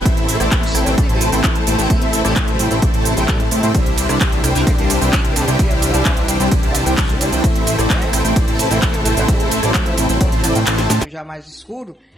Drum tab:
RD |----------------|----------------|x-x-x-x-x-x-x-x-|x-x-x-x-x-x-x-x-|
HH |xxoxxxoxxxooxxox|xxoxxxoxxxoxxxox|xxoxxxoxxxooxxox|xxoxxxoxxxoxxxox|
SH |x-xxx-xxx-xxx-xx|x-xxx-xxx-xxx-xx|x-xxx-xxx-xxx-xx|x-xxx-xxx-xxx-xx|
CP |----x-------x---|----x-------x---|----x-------x---|----x-------x---|
SD |---r--r---------|---r------------|---r--r---------|----------------|
BD |o---o---o---o---|o---o---o---o---|o---o---o---o---|o---o---o---o---|

RD |x-x-x-x-x-x-x-x-|x-x-x-x-x-x-x-x-|
HH |xxoxxxoxxxooxxox|xxoxxxoxxxoxxxox|
SH |x-xxx-xxx-xxx-xx|x-xxx-xxx-xxx-xx|
CP |----x-------x---|----x-------x---|
SD |---r--r---------|---r---------ooo|
BD |o---o---o---o---|o---o---o-------|